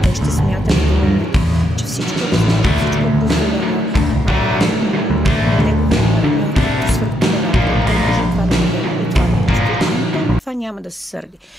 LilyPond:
<<
  \new Staff \with { instrumentName = "Distorted electric guitar" } { \clef bass \time 4/4 \key d \minor \tempo 4 = 92 r1 | <d a d'>8 <d a>8 <d a>8 <d a>8 <d a>8 <d a d'>8 <d a>8 <d a>8 | <d a d'>8 <d a>8 <d a>8 <d a>8 <d a d'>8 <d a>8 <d a>8 <bes, f bes>8 | <bes, f bes>8 <bes, f>8 <bes, f>8 <bes, f>8 <bes, f>8 <bes, f bes>8 <bes, f>8 <bes, f>8 | }
  \new Staff \with { instrumentName = "Overdriven electric guitar" } { \clef bass \time 4/4 \key d \minor r1 | <d a d'>8 <d a>8 <d a>8 <d a>8 <d a>8 <d a d'>8 <d a>8 <d a>8 | <d a d'>8 <d a>8 <d a>8 <d a>8 <d a d'>8 <d a>8 <d a>8 <bes, d bes>8 | <bes, d bes>8 <bes, d>8 <bes, d>8 <bes, d>8 <bes, d>8 <bes, d bes>8 <bes, d>8 <bes, d>8 | }
  \new Staff \with { instrumentName = "Picked electric bass" } { \clef bass \time 4/4 \key d \minor r16 d,16 g,,8 d,8 g,16 r16 e,8 r4 a,,8 | d,16 d,8 d,8 r8. d,16 c,8 r4 d,16 | r16 a,,16 d,8 a,,8 d16 r16 c8 r4 bes,,8 | bes,,16 bes,,8 bes,,8 r8. bes,,16 g,,8 r4 bes,,16 | }
  \new DrumStaff \with { instrumentName = "Drums" } \drummode { \time 4/4 <hho bd>4 <hho sn>4 <hho bd>4 sn16 sn16 sn16 sn16 | <hho bd>4 <hho sn>4 <hho bd>8 bd8 <hho sn>4 | <hho bd>4 <hho sn>4 <hho bd>8 bd8 <hho sn>8 bd8 | hho4 <hho sn>4 <hho bd>8 bd8 <hho sn>4 | }
>>